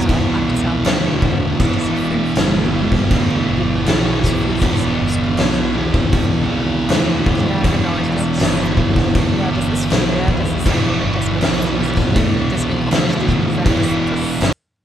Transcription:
Already playing: E2 B2 E3
0.09 C2, kick, crash
0.46 E2 B2 E3
0.84 D2 E2 B2 E3, snare, crash
1.22 kick
1.60 E1 E2 B2 E3, kick, crash
2.35 G1, snare, crash
2.72 E2 B2 E3
2.92 kick, snare
3.11 D2, kick, crash
3.48 G1 E2 B2 E3
3.85 B1 E2 B2 E3, snare, crash
4.24 kick
4.60 E1 E2 B2 E3, kick, crash
5.00 G1
5.37 B1, snare, crash
5.75 E2 B2 E3
5.94 kick
6.13 C2, kick, crash
6.50 E2 B2 E3
6.87 D2 E2 B2 E3, snare, crash
7.26 kick
7.63 E1 E2 B2 E3, kick, crash
8.40 G1, snare, crash
8.77 E2 B2 E3, kick
8.96 kick, snare
9.15 D2, kick, crash
9.52 G1 E2 B2 E3
9.90 B1 E2 B2 E3, snare, crash
10.28 kick
10.65 E1 E2 B2 E3, kick, crash
11.03 G1
11.41 B1, snare, crash
11.78 E2 B2 E3
11.97 kick, snare
12.16 C2, kick, crash
12.53 E2 B2 E3
12.90 D2 E2 B2 E3, snare, crash
13.28 kick
13.65 E1 E2 B2 E3, kick, crash
14.41 G1, snare, crash

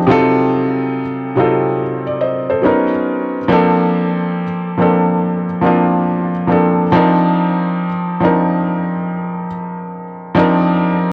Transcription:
0.07 C3 F#3 C4 D#4 F4
0.11 A4
1.36 C3 F#3 C4 D#4 F4
1.40 A4
2.07 D5
2.21 C5 D#5
2.50 A4 C5
2.62 F#3 B3 C#4 D#4
2.66 A#4
3.48 F3 A#3 C4 D4
3.52 A4
4.77 F3 A#3 C4 D4
4.82 A4
5.62 F3 A#3 C4 D4
5.66 F4
6.47 F3 A#3 C4 D4
6.52 A4
6.92 F3 C4 D4 D#4
6.96 A#4
8.20 F3 C4 D4 D#4
8.24 A#4
10.35 F3 C4 D4 D#4
10.39 A#4

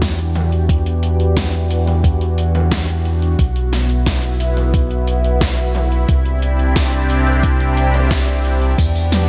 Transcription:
Already playing: E2 E3 B3 D4 F#4 G4
0.02 kick, snare, closed hi-hat
0.19 closed hi-hat
0.35 closed hi-hat, mid tom
0.52 closed hi-hat
0.69 kick, closed hi-hat
0.86 closed hi-hat
1.03 closed hi-hat
1.20 closed hi-hat
1.37 kick, snare, closed hi-hat
1.54 closed hi-hat
1.71 closed hi-hat
1.87 closed hi-hat, mid tom
2.04 kick, closed hi-hat
2.21 closed hi-hat
2.38 closed hi-hat
2.55 closed hi-hat, mid tom
2.71 kick, snare, closed hi-hat
2.88 closed hi-hat
3.05 closed hi-hat
3.22 closed hi-hat
3.39 B1 B3 E4, kick, closed hi-hat
3.56 closed hi-hat
3.73 snare, closed hi-hat
3.90 closed hi-hat
4.06 kick, snare, closed hi-hat
4.23 closed hi-hat
4.40 closed hi-hat
4.57 closed hi-hat, mid tom
4.74 kick, closed hi-hat
4.91 closed hi-hat
5.07 closed hi-hat
5.24 closed hi-hat
5.41 kick, snare, closed hi-hat
5.58 closed hi-hat
5.75 closed hi-hat, mid tom
5.92 closed hi-hat
6.08 C2 C3 C4 D4 G4, kick, closed hi-hat
6.25 closed hi-hat
6.42 closed hi-hat
6.59 closed hi-hat
6.76 kick, snare, closed hi-hat
6.93 closed hi-hat
7.10 closed hi-hat
7.27 closed hi-hat, mid tom
7.43 kick, closed hi-hat
7.60 closed hi-hat
7.77 closed hi-hat
7.94 closed hi-hat, mid tom
8.11 kick, snare, closed hi-hat
8.28 closed hi-hat
8.45 closed hi-hat
8.62 closed hi-hat
8.78 E2 E3 B3 D4 F#4 G4, kick, closed hi-hat, crash, tambourine
8.95 closed hi-hat, tambourine
9.12 snare, closed hi-hat, tambourine

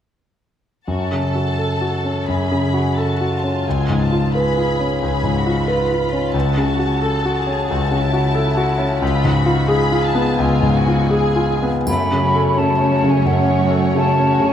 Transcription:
0.88 F#2 F#4 A5
1.12 C#3
1.22 A4
1.35 F#4
1.58 A4
1.81 F#4
2.05 C#4
2.25 F#2 G#4 B5
2.52 C#3
2.74 F#4
2.96 F#4 A4 A5
3.21 F#4
3.30 F4
3.44 C#4
3.66 C#2 G#5
3.90 G#2
4.01 A5
4.12 F4
4.34 G#4 B4 B5
4.57 F4
4.80 C#4
5.02 C#2 G#4 B5
5.24 G#2
5.36 F#4
5.46 F4
5.68 F4 B4
5.92 F4
6.02 F4
6.13 C#4
6.34 C#2 F#4 A5
6.58 C#3
6.79 F#4
7.02 A4
7.25 F#4
7.36 G#4
7.47 C#4
7.69 C#2 F#4 A5
7.91 C#3
8.01 E4
8.13 F#4
8.35 A4
8.57 F#4
8.78 C#4
9.00 C#2 F4 B5
9.25 G#2
9.34 F#4
9.46 F4
9.68 G#4 B5
9.92 F4
10.03 A5
10.15 B3
10.38 C#2 F4 G#5
10.62 G#2
10.76 F#4
10.88 F4
11.11 G#4 G#5
11.36 F4
11.62 B3
11.87 F#2 A3 C#4 F#4 C#5 B5, triangle
12.05 C#4
12.12 C#3
12.23 F#4
12.35 A4
12.40 C#4
12.57 C#3 A3 A5
12.73 C#4
12.81 C#4
12.91 F#4
13.04 C#3
13.08 C#4 G#5
13.25 F#2 A3 F#5
13.43 C#4
13.48 C#4
13.61 F#4
13.70 A4
13.78 C#4
13.95 C#3 A3 A5
14.12 C#4
14.19 C#4
14.29 F#4
14.40 C#3
14.46 C#4 G#5

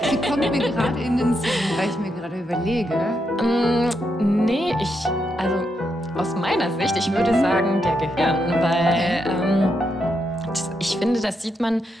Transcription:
0.03 A1 E3 C4 F#4 D5
0.38 A#1 E3 A#3 G4 C#5
0.77 D#2 A3 B3 F#4 B4
1.20 E2 A4
1.69 B3 E4 G4
2.53 E2 F#5
2.91 G3 B3 E4 E5
3.28 G3 B3 E4 B4
3.44 G4
3.62 E2 A4
4.01 F#3 C4 F#4
4.38 F#3 C4 F#4
4.70 D#2 A5
5.05 F#3 B3 F#4 F#5
5.43 F#3 B3 F#4 C5
5.78 E2 B4
6.15 E3 B3 G4
6.51 E3 B3 G4
6.80 G2 G5
7.16 F3 B3 G4 F5
7.33 E5
7.50 F3 B3 G4 D5
7.83 C2 A5
8.17 E3 C4 B4 G5
8.52 E3 C4 B4 E5
8.86 A1 F#5
9.25 E3 C4 A4
9.42 D5
9.61 B1 A3 C4 F#4 D#5
9.80 F#5
10.01 E2 E5
10.47 G3 B3 G4
10.90 G3 B3 G4

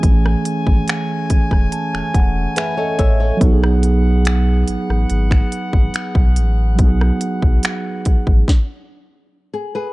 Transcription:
Already playing: E3 A3 C#4 G#4 G#5
0.03 A1, kick, closed hi-hat
0.26 cross-stick
0.45 closed hi-hat
0.67 G#1, kick
0.88 finger snap, closed hi-hat
1.30 E1 G#5, kick, closed hi-hat
1.51 E1, kick, cross-stick
1.72 A5, closed hi-hat
1.93 E1 G#5, finger snap
2.14 E1 F#5, kick, closed hi-hat
2.56 G#4 B4 E5, finger snap, closed hi-hat
2.77 A4 C#5 D#5
2.99 A1 C#5 E5, kick, closed hi-hat
3.20 A4 C#5
3.37 F#3 B3
3.41 B1 B3 D#4 G#4 F#5, kick, closed hi-hat
3.46 F#4
3.53 G#4
3.64 cross-stick
3.83 closed hi-hat
4.25 finger snap, closed hi-hat
4.68 A1, closed hi-hat
4.89 A1, cross-stick
5.10 G#1, closed hi-hat
5.31 finger snap, kick
5.52 closed hi-hat
5.73 G#1, kick
5.94 finger snap, closed hi-hat
6.15 B1, kick
6.36 A1, closed hi-hat
6.75 F#3 B3 F#4, kick, closed hi-hat
6.79 B1 D#4
6.84 G#4
7.01 cross-stick
7.21 closed hi-hat
7.42 B1, kick
7.63 finger snap, closed hi-hat
8.05 A1, kick, closed hi-hat
8.27 A1, kick
8.48 kick, snare
9.54 G#4
9.75 G#4 B4

